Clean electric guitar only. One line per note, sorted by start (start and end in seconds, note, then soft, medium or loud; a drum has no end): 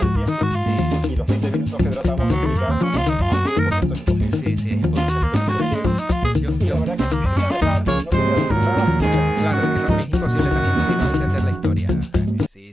0.02 0.16 F3 medium
0.28 0.35 D#3 medium
0.41 0.54 D#3 medium
0.79 0.92 F3 medium
1.04 1.17 D#3 medium
1.54 1.67 D#3 medium
1.79 1.93 F3 medium
2.05 2.18 F3 medium
2.30 2.37 D#3 medium
2.43 2.56 D#3 medium
2.81 2.94 F3 medium
3.07 3.20 D#3 medium
3.57 3.70 D#3 medium
3.83 3.96 F3 medium
4.08 4.21 F3 medium
4.33 4.40 D#3 medium
4.46 4.59 D#3 medium
4.84 4.97 F3 medium
5.08 muted clean electric guitar stroke medium
5.60 5.73 D#3 medium
5.85 5.98 F3 medium
6.09 6.23 F3 medium
6.35 6.42 D#3 medium
6.48 6.61 D#3 medium
7.12 7.25 D#3 medium
7.62 7.75 D#3 medium
7.87 8.00 F3 medium
8.12 8.25 F3 medium
8.38 8.44 D#3 medium
8.51 8.64 D#3 medium
8.88 9.01 F3 medium
9.14 9.27 D#3 medium
9.63 9.76 D#3 medium
9.89 10.02 F3 medium
10.13 10.27 F3 medium
10.39 10.46 D#3 medium
10.51 10.65 D#3 medium
10.89 11.02 F3 medium
11.14 11.27 D#3 medium
11.64 11.78 D#3 medium
11.89 12.03 F3 medium
12.14 12.28 F3 medium
12.40 12.46 D#3 medium